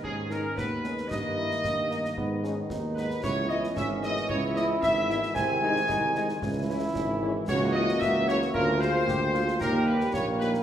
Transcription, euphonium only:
\new Staff \with { instrumentName = "Euphonium" } { \time 2/4 \key gis \minor \tempo 4 = 113 cis'4 b8 cis'8 | dis'8 e'8 dis'8 ais8 | b8 cis'8 dis'4 | e'4 cis'4 |
e'2 | bis4 dis'8 r8 | e'2 | fis'2 |
eis'4 g'8 eis'8 | g'4 ais4 | }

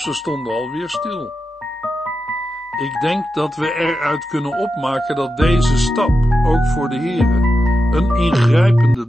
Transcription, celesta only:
\new Staff \with { instrumentName = "Celesta" } { \time 4/4 \key ees \minor \tempo 4 = 134 <bes'' bes'''>8 <ces''' ces''''>8 <bes'' bes'''>4 <d'' d'''>4. <bes'' bes'''>8 | <ees'' ees'''>8 <ces''' ces''''>8 <ces''' ces''''>4 <bes'' bes'''>8 <aes'' aes'''>4. | <bes'' bes'''>8 <ces''' ces''''>8 <bes'' bes'''>4 <f'' f'''>4 <f'' f'''>4 | <ees'' ees'''>8 <bes'' bes'''>8 <bes'' bes'''>4 <aes'' aes'''>8 <ges'' ges'''>4. |
<bes'' bes'''>8 <ces''' ces''''>8 <bes'' bes'''>4 <d'' d'''>4. <bes'' bes'''>8 | }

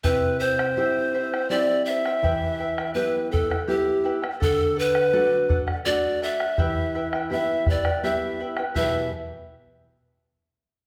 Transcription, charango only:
\new Staff \with { instrumentName = "Charango" } { \time 3/4 \key e \minor \tempo 4 = 83 <e' g' e'' g''>8 <e' c'' e'' g''>16 <e' c'' g''>16 <e' g' c'' e'' g''>8 <e' c'' e'' g''>16 <e' c'' g''>16 <e' g' c'' e'' g''>8 <e' c'' e'' g''>16 <e' c'' g''>16 | <e' g' b' e'' g''>8 <e' b' e'' g''>16 <e' b' g''>16 <e' g' b' e'' g''>8 <e' b' e'' g''>16 <e' b' g''>16 <e' g' b' e'' g''>8 <e' b' e'' g''>16 <e' b' g''>16 | <a' d'' fis''>8 <a' d'' fis''>16 <d'' fis''>16 <a' d'' fis''>8 <a' d'' fis''>16 <d'' fis''>16 <a' d'' fis''>8 <a' d'' fis''>16 <d'' fis''>16 | <e' g' b' e'' g''>8 <e' b' e'' g''>16 <e' b' g''>16 <e' g' b' e'' g''>8 <e' b' e'' g''>16 <e' b' g''>16 <e' g' b' e'' g''>8 <e' b' e'' g''>16 <e' b' g''>16 |
<e' g' b' e'' g''>8 r2 r8 | }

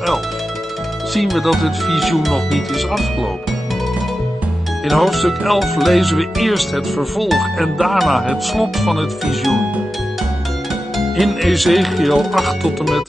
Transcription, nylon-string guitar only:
\new Staff \with { instrumentName = "Nylon-string guitar" } { \time 6/8 \key a \major \tempo 4. = 83 <e e' a' cis''>8 <e' a' cis''>8 <e' a' cis''>8 e8 <e' a' cis''>8 <e' a' cis''>8 | \key fis \minor fis8 <e' fis' a'>8 <e' fis' a'>8 cis8 <e' fis' a'>8 <e' fis' a'>8 | b8 <a' b' dis''>8 <a' b' dis''>8 fis8 <a' b' dis''>8 <a' b' dis''>8 | e8 <d' e' gis'>8 <d' e' gis'>8 b,8 <d' e' gis'>8 <d' e' gis'>8 |
fis8 <e' fis' a'>8 <e' fis' a'>8 cis8 <e' fis' a'>8 <e' fis' a'>8 | fis8 <dis' a' b'>8 <dis' a' b'>8 fis8 <dis' a' b'>8 <dis' a' b'>8 | gis8 <fis' gis' b'>8 <fis' gis' b'>8 gis8 <fis' gis' b'>8 <fis' gis' b'>8 | cis8 <cis' eis' b'>8 <cis' eis' b'>8 gis8 <cis' eis' b'>8 <cis' eis' b'>8 |
fis8 <fis' gis' a'>8 <fis' gis' a'>8 cis8 <fis' gis' a'>8 <fis' gis' a'>8 | }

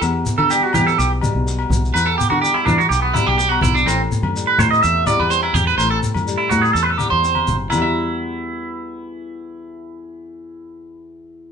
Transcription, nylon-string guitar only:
\new Staff \with { instrumentName = "Nylon-string guitar" } { \clef bass \time 4/4 \key e \minor \tempo 4 = 125 << { <g b>4 g8 b4 g8 b4 | b4 g8 b4 g8 b4 | c'4 g8 c'4 g8 c'4 | c'4 g8 c'4 g8 c'4 |
<e g b fis'>1~ | <e g b fis'>1 | } \\ { e,4. e4 b,4. | e,4. e4 b,4. | a,4. e4 e,4. | a,4. e4 e,4. |
e,1~ | e,1 | } >> }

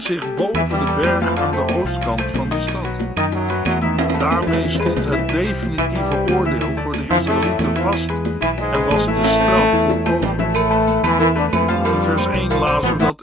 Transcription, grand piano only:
\new Staff \with { instrumentName = "Grand piano" } { \time 4/4 \key a \minor \tempo 4 = 183 r8 <g g' a'>4 <e e' e''>4 <g g' a'>4 <f f' f''>8 | <f f' f''>8 <a a' c''>4 <f f' f''>4 <a a' c''>4 <dis dis' dis''>8~ | <dis dis' dis''>8 <fis fis' b'>4 <dis dis' dis''>4 <fis fis' b'>4 <e e' e''>8 | <e e' e''>8 <a a' b'>4 <e e' e''>4 <gis gis' b'>4 <e e' e''>8~ |
<e e' e''>8 <g g' c''>4 <e e' e''>4 <g g' c''>4 <e e' e''>8 | <e e' e''>8 <a a' d''>4 <e e' e''>4 <a a' d''>4 <e e' e''>8~ | <e e' e''>8 <gis gis' b'>4 <e e' e''>4 <gis gis' b'>4 <e e' e''>8 | <e e' e''>8 <a a' c''>4 <e e' e''>4 <a a' c''>4 <e e' e''>8 |
r8 <a a' b'>4 <a a' b'>8 <e e' e''>8 <a a' b'>4 <f f' f''>8 | <f f' f''>4 <c' c''>4 <f f' f''>8 <c' c''>4 <e e' e''>8 | }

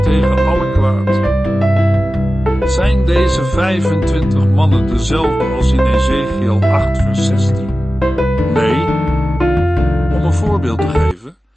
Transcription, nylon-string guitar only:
\new Staff \with { instrumentName = "Nylon-string guitar" } { \time 4/4 \key c \major \tempo 4 = 86 << { <g b e'>8 <g b e'>16 <g e'>8. <g b e'>16 r16 <g b e'>8 <g b e'>4 <g b e'>16 r16 | r8 <g b e'>16 r16 <g e'>8. <g b e'>16 <g b e'>8 r16 <g b e'>8 <g b e'>8 <g b e'>16~ | <g b e'>8 r16 <g e'>8. <g b e'>8 r16 <g b e'>16 <g b e'>4 <g b e'>16 r16 | <ees a d'>8. <ees a d'>8. <ees a d'>16 r16 <ees a d'>8 <ees a d'>4 <ees a d'>16 r16 | } \\ { c4 g,4 c4 g,4 | c4 g,4 c4 g,4 | c4 g,4 c4 g,4 | f,4 c4 f,4 c4 | } >> }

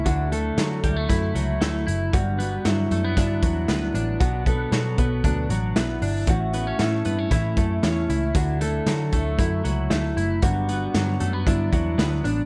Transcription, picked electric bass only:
\new Staff \with { instrumentName = "Picked electric bass" } { \clef bass \time 4/4 \key d \major \tempo 4 = 116 d,4 d8 d,8 fis,8 cis,8 d,8 fis,,8 | g,,4 g,8 fis,8 g,8 e,8 d,8 a,,8 | b,,4 b,8 b,,8 d,8 a,,8 b,,8 g,,8 | a,,4 a,8 g,8 a,8 fis,8 e,8 cis,8 |
d,4 d8 d,8 fis,8 cis,8 d,8 fis,,8 | g,,4 g,8 fis,8 g,8 e,8 d,8 a,,8 | }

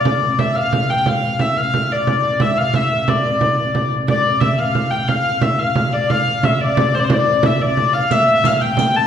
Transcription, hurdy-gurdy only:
\new Staff \with { instrumentName = "Hurdy-gurdy" } { \time 6/8 \key d \minor \tempo 4. = 119 d''4 e''8 f''4 g''8 | f''4 e''8 f''4 d''8 | d''4 e''8 f''8 e''4 | d''2~ d''8 r8 |
d''4 e''8 f''4 g''8 | f''4 e''8 f''4 d''8 | f''4 e''8 d''4 c''32 d''32 c''16 | d''4 e''8 d''4 f''8 |
e''4 f''8 g''4 a''8 | }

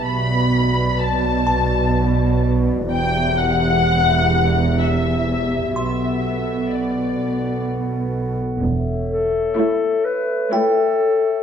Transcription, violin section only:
\new Staff \with { instrumentName = "Violin section" } { \time 3/4 \key b \phrygian \tempo 4 = 63 b''4 a''4. r8 | g''8 fis''4. e''4 | e''4 d''4 r4 | r4 cis''4 cis''4 | }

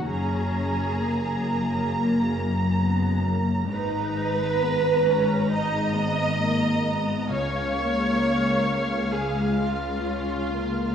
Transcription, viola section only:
\new Staff \with { instrumentName = "Viola section" } { \time 4/4 \key fis \major \tempo 4 = 66 cis'4 ais2 b8 ais8 | dis'4 b8 cis'8 dis'8 b8 ais8 b8 | cis'8 ais4. gis4 cis'8 ais8 | }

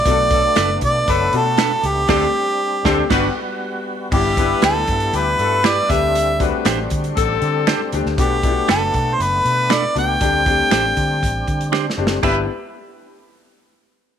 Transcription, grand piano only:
\new Staff \with { instrumentName = "Grand piano" } { \time 4/4 \key g \major \tempo 4 = 118 <a b d' fis'>4. r4 <a b d' fis'>4 r8 | <a c' d' g'>8 r4 <a c' d' g'>8 <g b d' fis'>8 r4. | <g b d' e'>8 <g b d' e'>4. r4. <a c' d' g'>8~ | <a c' d' g'>8 <a c' d' fis'>4. r4. <a c' d' g'>8 |
<a b d' fis'>8 <a b d' e' fis'>4. r4. <a b d' fis'>8 | <a c' d' g'>8 <a c' d' g'>4. r4. <a c' d' g'>8 | <b d' e' g'>8 r2. r8 | }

